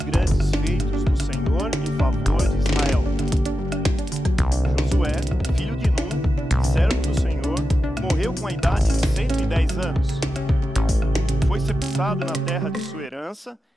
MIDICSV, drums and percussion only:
0, 0, Header, 1, 2, 480
1, 0, Start_track
1, 0, Tempo, 530973
1, 123, Time_signature, 4, 2, 24, 8
1, 11806, End_track
2, 0, Start_track
2, 0, Title_t, "Drums"
2, 3, Note_on_c, 9, 37, 61
2, 3, Note_on_c, 9, 42, 38
2, 94, Note_off_c, 9, 37, 0
2, 94, Note_off_c, 9, 42, 0
2, 123, Note_on_c, 9, 36, 116
2, 123, Note_on_c, 9, 42, 78
2, 203, Note_off_c, 9, 36, 0
2, 203, Note_on_c, 9, 36, 96
2, 214, Note_off_c, 9, 42, 0
2, 243, Note_on_c, 9, 46, 76
2, 283, Note_off_c, 9, 36, 0
2, 283, Note_on_c, 9, 36, 83
2, 334, Note_off_c, 9, 46, 0
2, 363, Note_on_c, 9, 37, 50
2, 374, Note_off_c, 9, 36, 0
2, 453, Note_off_c, 9, 37, 0
2, 483, Note_on_c, 9, 38, 127
2, 573, Note_off_c, 9, 38, 0
2, 603, Note_on_c, 9, 42, 80
2, 693, Note_off_c, 9, 42, 0
2, 723, Note_on_c, 9, 37, 36
2, 723, Note_on_c, 9, 42, 56
2, 813, Note_off_c, 9, 37, 0
2, 813, Note_off_c, 9, 42, 0
2, 963, Note_on_c, 9, 36, 123
2, 963, Note_on_c, 9, 37, 36
2, 1054, Note_off_c, 9, 36, 0
2, 1054, Note_off_c, 9, 37, 0
2, 1083, Note_on_c, 9, 37, 49
2, 1083, Note_on_c, 9, 42, 76
2, 1173, Note_off_c, 9, 37, 0
2, 1173, Note_off_c, 9, 42, 0
2, 1203, Note_on_c, 9, 42, 56
2, 1294, Note_off_c, 9, 42, 0
2, 1323, Note_on_c, 9, 36, 108
2, 1414, Note_off_c, 9, 36, 0
2, 1443, Note_on_c, 9, 42, 35
2, 1534, Note_off_c, 9, 42, 0
2, 1563, Note_on_c, 9, 38, 124
2, 1563, Note_on_c, 9, 42, 81
2, 1654, Note_off_c, 9, 38, 0
2, 1654, Note_off_c, 9, 42, 0
2, 1683, Note_on_c, 9, 42, 54
2, 1774, Note_off_c, 9, 42, 0
2, 1803, Note_on_c, 9, 36, 123
2, 1803, Note_on_c, 9, 37, 52
2, 1894, Note_off_c, 9, 36, 0
2, 1894, Note_off_c, 9, 37, 0
2, 2043, Note_on_c, 9, 42, 77
2, 2134, Note_off_c, 9, 42, 0
2, 2163, Note_on_c, 9, 36, 110
2, 2163, Note_on_c, 9, 46, 78
2, 2223, Note_on_c, 9, 37, 51
2, 2254, Note_off_c, 9, 36, 0
2, 2254, Note_off_c, 9, 46, 0
2, 2314, Note_off_c, 9, 37, 0
2, 2403, Note_on_c, 9, 38, 57
2, 2403, Note_on_c, 9, 42, 37
2, 2433, Note_off_c, 9, 38, 0
2, 2433, Note_on_c, 9, 38, 66
2, 2464, Note_off_c, 9, 38, 0
2, 2464, Note_on_c, 9, 38, 75
2, 2493, Note_off_c, 9, 38, 0
2, 2493, Note_on_c, 9, 38, 81
2, 2494, Note_off_c, 9, 42, 0
2, 2524, Note_off_c, 9, 38, 0
2, 2524, Note_on_c, 9, 38, 86
2, 2524, Note_on_c, 9, 42, 78
2, 2554, Note_off_c, 9, 38, 0
2, 2554, Note_on_c, 9, 38, 92
2, 2583, Note_off_c, 9, 38, 0
2, 2583, Note_on_c, 9, 38, 98
2, 2613, Note_off_c, 9, 38, 0
2, 2613, Note_on_c, 9, 38, 109
2, 2614, Note_off_c, 9, 42, 0
2, 2643, Note_on_c, 9, 36, 119
2, 2643, Note_on_c, 9, 42, 52
2, 2704, Note_off_c, 9, 38, 0
2, 2734, Note_off_c, 9, 36, 0
2, 2734, Note_off_c, 9, 42, 0
2, 2883, Note_on_c, 9, 37, 34
2, 2883, Note_on_c, 9, 42, 34
2, 2964, Note_off_c, 9, 42, 0
2, 2964, Note_on_c, 9, 42, 27
2, 2974, Note_off_c, 9, 37, 0
2, 3003, Note_off_c, 9, 42, 0
2, 3003, Note_on_c, 9, 36, 112
2, 3003, Note_on_c, 9, 42, 74
2, 3043, Note_off_c, 9, 42, 0
2, 3043, Note_on_c, 9, 42, 22
2, 3094, Note_off_c, 9, 36, 0
2, 3124, Note_off_c, 9, 42, 0
2, 3124, Note_on_c, 9, 42, 54
2, 3214, Note_off_c, 9, 42, 0
2, 3364, Note_on_c, 9, 37, 72
2, 3364, Note_on_c, 9, 42, 36
2, 3454, Note_off_c, 9, 37, 0
2, 3454, Note_off_c, 9, 42, 0
2, 3483, Note_on_c, 9, 36, 125
2, 3483, Note_on_c, 9, 38, 122
2, 3483, Note_on_c, 9, 42, 77
2, 3574, Note_off_c, 9, 36, 0
2, 3574, Note_off_c, 9, 38, 0
2, 3574, Note_off_c, 9, 42, 0
2, 3603, Note_on_c, 9, 42, 48
2, 3683, Note_off_c, 9, 42, 0
2, 3683, Note_on_c, 9, 42, 40
2, 3723, Note_on_c, 9, 46, 76
2, 3764, Note_off_c, 9, 42, 0
2, 3764, Note_on_c, 9, 42, 33
2, 3814, Note_off_c, 9, 46, 0
2, 3843, Note_off_c, 9, 42, 0
2, 3843, Note_on_c, 9, 36, 104
2, 3843, Note_on_c, 9, 37, 58
2, 3843, Note_on_c, 9, 42, 36
2, 3934, Note_off_c, 9, 36, 0
2, 3934, Note_off_c, 9, 37, 0
2, 3934, Note_off_c, 9, 42, 0
2, 3963, Note_on_c, 9, 36, 107
2, 3963, Note_on_c, 9, 42, 73
2, 4054, Note_off_c, 9, 36, 0
2, 4054, Note_off_c, 9, 42, 0
2, 4083, Note_on_c, 9, 46, 81
2, 4174, Note_off_c, 9, 46, 0
2, 4203, Note_on_c, 9, 37, 49
2, 4294, Note_off_c, 9, 37, 0
2, 4323, Note_on_c, 9, 38, 125
2, 4414, Note_off_c, 9, 38, 0
2, 4443, Note_on_c, 9, 36, 116
2, 4444, Note_on_c, 9, 42, 76
2, 4534, Note_off_c, 9, 36, 0
2, 4534, Note_off_c, 9, 42, 0
2, 4563, Note_on_c, 9, 37, 36
2, 4563, Note_on_c, 9, 42, 23
2, 4604, Note_off_c, 9, 42, 0
2, 4604, Note_on_c, 9, 42, 27
2, 4644, Note_off_c, 9, 42, 0
2, 4644, Note_on_c, 9, 42, 31
2, 4654, Note_off_c, 9, 37, 0
2, 4684, Note_off_c, 9, 42, 0
2, 4684, Note_on_c, 9, 42, 35
2, 4724, Note_off_c, 9, 42, 0
2, 4724, Note_on_c, 9, 42, 40
2, 4764, Note_off_c, 9, 42, 0
2, 4764, Note_on_c, 9, 42, 44
2, 4803, Note_on_c, 9, 36, 46
2, 4803, Note_on_c, 9, 37, 35
2, 4854, Note_off_c, 9, 42, 0
2, 4883, Note_off_c, 9, 36, 0
2, 4883, Note_on_c, 9, 36, 64
2, 4894, Note_off_c, 9, 37, 0
2, 4924, Note_on_c, 9, 37, 50
2, 4924, Note_on_c, 9, 42, 72
2, 4963, Note_off_c, 9, 36, 0
2, 4963, Note_on_c, 9, 36, 83
2, 5014, Note_off_c, 9, 37, 0
2, 5014, Note_off_c, 9, 42, 0
2, 5044, Note_on_c, 9, 42, 51
2, 5054, Note_off_c, 9, 36, 0
2, 5134, Note_off_c, 9, 42, 0
2, 5283, Note_on_c, 9, 36, 120
2, 5284, Note_on_c, 9, 42, 34
2, 5374, Note_off_c, 9, 36, 0
2, 5374, Note_off_c, 9, 42, 0
2, 5404, Note_on_c, 9, 38, 120
2, 5404, Note_on_c, 9, 42, 75
2, 5494, Note_off_c, 9, 38, 0
2, 5494, Note_off_c, 9, 42, 0
2, 5524, Note_on_c, 9, 37, 50
2, 5524, Note_on_c, 9, 42, 49
2, 5614, Note_off_c, 9, 37, 0
2, 5614, Note_off_c, 9, 42, 0
2, 5643, Note_on_c, 9, 36, 108
2, 5734, Note_off_c, 9, 36, 0
2, 5883, Note_on_c, 9, 42, 72
2, 5974, Note_off_c, 9, 42, 0
2, 6003, Note_on_c, 9, 46, 83
2, 6094, Note_off_c, 9, 46, 0
2, 6123, Note_on_c, 9, 36, 113
2, 6123, Note_on_c, 9, 37, 52
2, 6214, Note_off_c, 9, 36, 0
2, 6214, Note_off_c, 9, 37, 0
2, 6243, Note_on_c, 9, 38, 116
2, 6243, Note_on_c, 9, 42, 37
2, 6334, Note_off_c, 9, 38, 0
2, 6334, Note_off_c, 9, 42, 0
2, 6363, Note_on_c, 9, 42, 73
2, 6454, Note_off_c, 9, 42, 0
2, 6483, Note_on_c, 9, 36, 101
2, 6483, Note_on_c, 9, 37, 37
2, 6483, Note_on_c, 9, 42, 52
2, 6574, Note_off_c, 9, 36, 0
2, 6574, Note_off_c, 9, 37, 0
2, 6574, Note_off_c, 9, 42, 0
2, 6723, Note_on_c, 9, 37, 36
2, 6723, Note_on_c, 9, 42, 34
2, 6814, Note_off_c, 9, 37, 0
2, 6814, Note_off_c, 9, 42, 0
2, 6843, Note_on_c, 9, 42, 73
2, 6934, Note_off_c, 9, 42, 0
2, 6963, Note_on_c, 9, 36, 115
2, 6963, Note_on_c, 9, 42, 51
2, 7054, Note_off_c, 9, 36, 0
2, 7054, Note_off_c, 9, 42, 0
2, 7204, Note_on_c, 9, 37, 76
2, 7204, Note_on_c, 9, 42, 35
2, 7294, Note_off_c, 9, 37, 0
2, 7294, Note_off_c, 9, 42, 0
2, 7323, Note_on_c, 9, 36, 107
2, 7323, Note_on_c, 9, 38, 115
2, 7323, Note_on_c, 9, 42, 76
2, 7414, Note_off_c, 9, 36, 0
2, 7414, Note_off_c, 9, 38, 0
2, 7414, Note_off_c, 9, 42, 0
2, 7444, Note_on_c, 9, 42, 51
2, 7534, Note_off_c, 9, 42, 0
2, 7564, Note_on_c, 9, 46, 84
2, 7654, Note_off_c, 9, 46, 0
2, 7683, Note_on_c, 9, 37, 28
2, 7683, Note_on_c, 9, 42, 34
2, 7763, Note_off_c, 9, 37, 0
2, 7763, Note_on_c, 9, 37, 36
2, 7774, Note_off_c, 9, 42, 0
2, 7803, Note_on_c, 9, 36, 105
2, 7803, Note_on_c, 9, 42, 76
2, 7843, Note_off_c, 9, 37, 0
2, 7843, Note_on_c, 9, 37, 46
2, 7883, Note_off_c, 9, 36, 0
2, 7883, Note_on_c, 9, 36, 87
2, 7894, Note_off_c, 9, 42, 0
2, 7923, Note_on_c, 9, 46, 38
2, 7934, Note_off_c, 9, 37, 0
2, 7963, Note_off_c, 9, 36, 0
2, 7963, Note_off_c, 9, 46, 0
2, 7963, Note_on_c, 9, 36, 74
2, 7963, Note_on_c, 9, 46, 45
2, 8003, Note_off_c, 9, 46, 0
2, 8003, Note_on_c, 9, 46, 52
2, 8043, Note_off_c, 9, 46, 0
2, 8043, Note_on_c, 9, 37, 54
2, 8043, Note_on_c, 9, 46, 57
2, 8054, Note_off_c, 9, 36, 0
2, 8083, Note_off_c, 9, 46, 0
2, 8083, Note_on_c, 9, 46, 64
2, 8123, Note_off_c, 9, 46, 0
2, 8123, Note_on_c, 9, 46, 72
2, 8134, Note_off_c, 9, 37, 0
2, 8163, Note_on_c, 9, 36, 104
2, 8163, Note_on_c, 9, 38, 117
2, 8214, Note_off_c, 9, 46, 0
2, 8254, Note_off_c, 9, 36, 0
2, 8254, Note_off_c, 9, 38, 0
2, 8283, Note_on_c, 9, 42, 79
2, 8373, Note_off_c, 9, 42, 0
2, 8403, Note_on_c, 9, 37, 39
2, 8403, Note_on_c, 9, 42, 50
2, 8444, Note_off_c, 9, 42, 0
2, 8444, Note_on_c, 9, 42, 42
2, 8484, Note_off_c, 9, 42, 0
2, 8484, Note_on_c, 9, 42, 34
2, 8494, Note_off_c, 9, 37, 0
2, 8574, Note_off_c, 9, 42, 0
2, 8643, Note_on_c, 9, 36, 111
2, 8643, Note_on_c, 9, 37, 37
2, 8734, Note_off_c, 9, 36, 0
2, 8734, Note_off_c, 9, 37, 0
2, 8763, Note_on_c, 9, 37, 54
2, 8763, Note_on_c, 9, 42, 78
2, 8854, Note_off_c, 9, 37, 0
2, 8854, Note_off_c, 9, 42, 0
2, 8883, Note_on_c, 9, 42, 53
2, 8974, Note_off_c, 9, 42, 0
2, 9003, Note_on_c, 9, 36, 101
2, 9094, Note_off_c, 9, 36, 0
2, 9123, Note_on_c, 9, 42, 36
2, 9214, Note_off_c, 9, 42, 0
2, 9243, Note_on_c, 9, 38, 113
2, 9243, Note_on_c, 9, 42, 78
2, 9334, Note_off_c, 9, 38, 0
2, 9334, Note_off_c, 9, 42, 0
2, 9363, Note_on_c, 9, 37, 53
2, 9363, Note_on_c, 9, 42, 52
2, 9454, Note_off_c, 9, 37, 0
2, 9454, Note_off_c, 9, 42, 0
2, 9483, Note_on_c, 9, 36, 118
2, 9574, Note_off_c, 9, 36, 0
2, 9723, Note_on_c, 9, 42, 81
2, 9814, Note_off_c, 9, 42, 0
2, 9843, Note_on_c, 9, 36, 103
2, 9843, Note_on_c, 9, 46, 83
2, 9934, Note_off_c, 9, 36, 0
2, 9934, Note_off_c, 9, 46, 0
2, 9963, Note_on_c, 9, 37, 54
2, 10054, Note_off_c, 9, 37, 0
2, 10083, Note_on_c, 9, 38, 120
2, 10083, Note_on_c, 9, 42, 41
2, 10174, Note_off_c, 9, 38, 0
2, 10174, Note_off_c, 9, 42, 0
2, 10203, Note_on_c, 9, 42, 82
2, 10293, Note_off_c, 9, 42, 0
2, 10323, Note_on_c, 9, 36, 115
2, 10323, Note_on_c, 9, 37, 39
2, 10323, Note_on_c, 9, 42, 54
2, 10413, Note_off_c, 9, 36, 0
2, 10413, Note_off_c, 9, 37, 0
2, 10413, Note_off_c, 9, 42, 0
2, 10563, Note_on_c, 9, 37, 39
2, 10563, Note_on_c, 9, 42, 36
2, 10653, Note_off_c, 9, 37, 0
2, 10653, Note_off_c, 9, 42, 0
2, 10683, Note_on_c, 9, 42, 73
2, 10703, Note_off_c, 9, 42, 0
2, 10703, Note_on_c, 9, 42, 62
2, 10743, Note_off_c, 9, 42, 0
2, 10743, Note_on_c, 9, 42, 41
2, 10762, Note_off_c, 9, 42, 0
2, 10762, Note_on_c, 9, 42, 34
2, 10783, Note_off_c, 9, 42, 0
2, 10783, Note_on_c, 9, 42, 28
2, 10803, Note_off_c, 9, 42, 0
2, 10803, Note_on_c, 9, 37, 40
2, 10803, Note_on_c, 9, 42, 56
2, 10893, Note_off_c, 9, 37, 0
2, 10893, Note_off_c, 9, 42, 0
2, 11043, Note_on_c, 9, 37, 82
2, 11103, Note_on_c, 9, 42, 37
2, 11133, Note_off_c, 9, 37, 0
2, 11163, Note_off_c, 9, 42, 0
2, 11163, Note_on_c, 9, 37, 62
2, 11163, Note_on_c, 9, 42, 82
2, 11253, Note_off_c, 9, 37, 0
2, 11253, Note_off_c, 9, 42, 0
2, 11283, Note_on_c, 9, 37, 64
2, 11283, Note_on_c, 9, 42, 55
2, 11373, Note_off_c, 9, 37, 0
2, 11373, Note_off_c, 9, 42, 0
2, 11523, Note_on_c, 9, 37, 84
2, 11523, Note_on_c, 9, 42, 17
2, 11543, Note_off_c, 9, 42, 0
2, 11543, Note_on_c, 9, 42, 20
2, 11563, Note_off_c, 9, 42, 0
2, 11563, Note_on_c, 9, 42, 23
2, 11583, Note_off_c, 9, 42, 0
2, 11583, Note_on_c, 9, 42, 27
2, 11602, Note_off_c, 9, 42, 0
2, 11602, Note_on_c, 9, 42, 29
2, 11613, Note_off_c, 9, 37, 0
2, 11622, Note_off_c, 9, 42, 0
2, 11622, Note_on_c, 9, 42, 31
2, 11713, Note_off_c, 9, 42, 0
2, 11806, End_track
0, 0, End_of_file